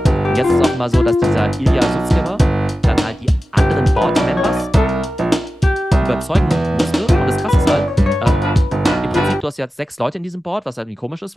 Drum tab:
HH |x-xxx-xxxxxxx-xx|x-xxx-xxxxxxx-xx|xxxxxxxxxxxxxxxx|x-xxx-xxxxxxx-xx|
SD |----o-------o-o-|----o-------o-o-|----o-------o-oo|----o-------o-o-|
BD |o-----o----o--o-|o--o--o-o-o-----|o-----o-o--o----|o--o--o-o-o-----|